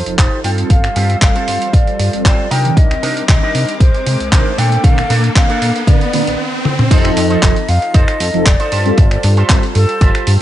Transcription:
Already playing: D#4 F4 A4 C5, riser
0.06 F1 F3 C4 D#4 A4, muted clean electric guitar stroke, closed hi-hat
0.18 F1 D#4 F4 G4 C5, kick, clap, closed hi-hat
0.44 G2 G3 C4 F4 A4 C5 G5, open hi-hat
0.57 G3 C4 F4 A4, closed hi-hat
0.70 G1 F5, kick, closed hi-hat
0.84 finger snap, closed hi-hat
0.96 G2 C4 F4 G4, open hi-hat
1.10 closed hi-hat
1.21 G1 G3 C4 F4 A4 F5, kick, clap, closed hi-hat
1.35 C4 F4 A4, closed hi-hat
1.48 G2 C5, open hi-hat
1.62 closed hi-hat
1.73 G1 D5 F5, kick, closed hi-hat
1.87 closed hi-hat
1.99 G2, muted clean electric guitar stroke, open hi-hat
2.13 G1 G3 C4 F4 A4, muted clean electric guitar stroke, closed hi-hat
2.25 G1 C4 F4 C5 D5 G5, kick, clap, closed hi-hat
2.51 C3 C4 D4 D#4 A#4 G5 A#5 D6, open hi-hat
2.64 D#3 C4 D4 A#4, closed hi-hat
2.77 C2 D#5, kick, closed hi-hat
2.91 finger snap, closed hi-hat
3.03 C3 D4 D#4 A#4, open hi-hat
3.17 closed hi-hat
3.28 C2 D#3 C4 D4 A#4 D#5, kick, clap, closed hi-hat
3.43 D4 D#4 A#4
3.55 C3, open hi-hat
3.69 closed hi-hat
3.80 C2 C5, kick, closed hi-hat
3.94 closed hi-hat
4.06 C3, muted clean electric guitar stroke, open hi-hat
4.20 C2, muted clean electric guitar stroke, closed hi-hat
4.32 C2 D#3 C4 D4 D#4 A#4 C5, kick, clap, closed hi-hat
4.58 A#2 A#3 D4 A4 G5, open hi-hat
4.72 closed hi-hat
4.84 A#1 D3 C4 D4 F5, kick, closed hi-hat
4.98 finger snap, closed hi-hat
5.10 A#2 A#3 D4 A4, open hi-hat
5.24 closed hi-hat
5.35 A#1 D3 C4 D4 A#4 F5, kick, clap, closed hi-hat
5.49 A#3 D4 A4, closed hi-hat
5.62 A#2, open hi-hat
5.76 closed hi-hat
5.87 A#1 D3 C4 D4 A#4 D5, kick, closed hi-hat
6.01 closed hi-hat
6.13 A#2 D3 C4 D4 A#4, muted clean electric guitar stroke, open hi-hat
6.27 A#1, muted clean electric guitar stroke, closed hi-hat
6.65 high tom
6.79 mid tom
6.90 F1 F3 C4 D#4 F4 A4 C5 D#5, kick, closed hi-hat, crash
7.05 finger snap, closed hi-hat
7.17 F2, open hi-hat
7.30 D#4 F4 A4 C5, closed hi-hat
7.43 F1, kick, clap, closed hi-hat
7.56 closed hi-hat
7.69 F2 F5, open hi-hat
7.82 muted clean electric guitar stroke, closed hi-hat
7.94 F1 D#4 F4 A4 C5 D#5, kick, closed hi-hat
8.08 finger snap, closed hi-hat
8.20 F2, open hi-hat
8.33 F1 F3 C4 D#4 A4, closed hi-hat
8.46 F1 D5, kick, clap, closed hi-hat
8.59 D#4 F4 A4 C5, closed hi-hat
8.72 G2 G3 F4 G4 A4 C5, open hi-hat
8.85 G3 C4 F4 A4, closed hi-hat
8.98 G1 D5, kick, closed hi-hat
9.11 finger snap, closed hi-hat
9.23 G2, open hi-hat
9.37 F4 G4 A4 C5, closed hi-hat
9.49 G1 G3 C4 F4 A4, kick, clap, closed hi-hat
9.63 closed hi-hat
9.75 G2 A4, open hi-hat
9.89 muted clean electric guitar stroke, closed hi-hat
10.01 G1 F4 G4 A4 C5, kick, closed hi-hat
10.15 finger snap, closed hi-hat
10.27 G2, open hi-hat

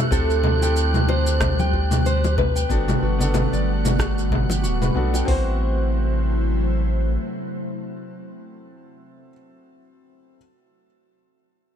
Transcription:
Already playing: D3 G3 A3 C4 F#4 G4 E5 F#6
0.11 D2 C4 E4 G4 A4, kick, shaker
0.30 shaker
0.44 low conga
0.59 C4 E4 G4 A4 G5, high bongo, shaker
0.76 shaker
0.94 high conga, low conga, shaker
1.08 G4 C5, high bongo
1.27 shaker
1.41 kick, cross-stick, low conga, shaker
1.59 G5, high conga, shaker
1.73 kick, high bongo
1.91 low conga, shaker
2.06 G4 C5, shaker
2.24 high bongo, high conga, shaker
2.38 B4, kick, low conga
2.56 G5, shaker
2.69 G1 D3 A3 B3 D4 F#4 A4 F#5, kick, shaker
2.88 high bongo, low conga, shaker
3.03 G1 F#4
3.19 B3 D4 F#5, low conga, shaker
3.23 A4
3.34 high bongo, low conga, shaker
3.53 G1 D5, high conga, shaker
3.85 low conga, shaker
3.99 F#4, kick, cross-stick, high bongo, shaker
4.18 shaker
4.31 kick, low conga
4.49 G4, high bongo, high conga, shaker
4.63 D1 F#4, shaker
4.82 B4, low conga, shaker
4.95 B1 B3 D4 F#4 A4 F#5
5.14 G5, high bongo, shaker
5.25 A1 C3 F#3 A3 C4 E4 F#4 C5, kick, open hi-hat
5.29 F#4 C5

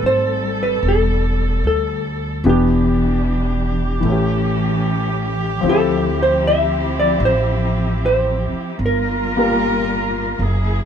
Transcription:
Already playing: G3 A3 C4 A4
0.03 G#1 C5
0.63 B4
0.83 E1
0.88 A4
1.64 D2 A4
2.43 E1 E3 B3 D4 G4
2.49 G4
4.00 A1 E3 A3
4.05 A3 C#4
4.12 G4
5.61 D2 F3 C4
5.65 F3 E4
5.69 G4 A4
6.23 C5
6.47 E5
7.00 D5
7.20 A1
7.25 C5
8.06 C5
8.53 muted upright bass stroke
8.79 G1
8.83 G3 A#3 F4 A#4
9.37 G3 A#3 F4 A#4
10.39 F#1
10.44 F#3 E4 G#4

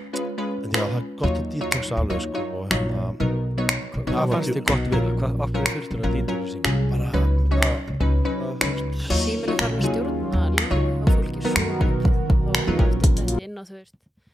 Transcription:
0.13 G#3 C#4 F4 B4
0.38 G#3 C#4 F4 B4
0.74 G#3 C#4 F4 B4, finger snap
1.23 D#2 F#3 D#4 F4 C#5
1.61 F#3 D#4 F4 C#5
1.72 finger snap
1.97 D#2
2.10 D#2 F#3 D#4 F4 C#5
2.34 F#3 D#4 F4 C#5
2.71 A#1 F#3 D#4 F4 C#5, finger snap
3.20 B1 F#3 B3 D#4 A#4
3.58 F#3 B3 D#4 C#5
3.69 finger snap
3.94 B1
4.07 B1 F#3 B3 D#4 C#5
4.31 F#3 B3 D#4 A#4
4.68 B1 F#3 B3 D#4 F#4, finger snap
4.92 A#1 F#3 C#4 F4 A#4
5.54 F#3 C#4 F4 A#4
5.66 finger snap
5.91 A#1
6.03 A#1 F#3 C#4 F4 A#4
6.28 F#3 C#4 F4 A#4
6.64 C2 F#3 C#4 F4 G#4, finger snap
7.13 C#2 F#3 C#4 D#4 B4
7.51 F#3 C#4 D#4 C#5
7.63 finger snap
7.87 C#2
8.00 C#2 F#3 C#4 D#4 B4
8.25 F#3 C#4 D#4 B4
8.61 C#2 F#3 C#4 D#4 B4, finger snap
9.10 D#2 D#3 F#3 C#4 D#4 F4 C#5, crash
9.48 F#3 D#4 F4 C#5
9.59 A#1, finger snap
9.84 D#2 F#3 D#4 F4 G#4
10.33 D#2
10.58 finger snap
10.70 C#2 F#3 D#4 F4 C#5
11.07 B1 D#3 F#3 B3 D#4 F#4 A#4, kick
11.44 F#3 B3 D#4 A#4
11.56 F#2, finger snap
11.80 B1 F#3 B3 D#4 A#4, kick
12.05 kick
12.30 B1, kick
12.55 finger snap
12.67 F2 F#3 B3 D#4 F4
12.79 A#1 C#3 F#3 A#3 C#4 F4 A#4, kick
13.04 kick, closed hi-hat
13.17 closed hi-hat
13.28 closed hi-hat

